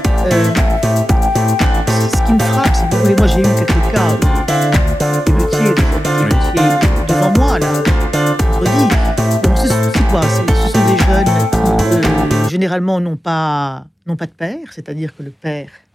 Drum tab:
HH |x-o-x-o-x-o-x-o-|x-o-x-o-x-o-x-o-|x-o-x-o-x-o-x-o-|x-o-x-o-x-o-x-o-|
SH |xxxxxxxxxxxxxxxx|xxxxxxxxxxxxxxxx|xxxxxxxxxxxxxxxx|xxxxxxxxxxxxxxxx|
CP |----x-------x---|----x-------x---|----x-------x---|----x-------x---|
SD |----o-------o---|----o-------o---|----o-------o---|----o-------o---|
BD |o---o---o---o---|o---o---o---o---|o---o---o---o---|o---o---o---o---|

HH |x-o-x-o-x-o-x-o-|x-o-x-o-x-o-x-o-|
SH |xxxxxxxxxxxxxxxx|xxxxxxxxxxxxxxxx|
CP |----x-------x---|----x-------x---|
SD |----o-------o---|----o-------o---|
BD |o---o---o---o---|o---o-----------|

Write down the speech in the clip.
Euh, ce qui me frappe, si vous voulez, moi j'ai eu quelques cas d'émeutiers, de jeunes émeutiers devant moi, là, notamment vendredi. Bon, c'est quoi? Ce sont des jeunes qui, généralement, n'ont pas, pas de père, c'est-à-dire que le père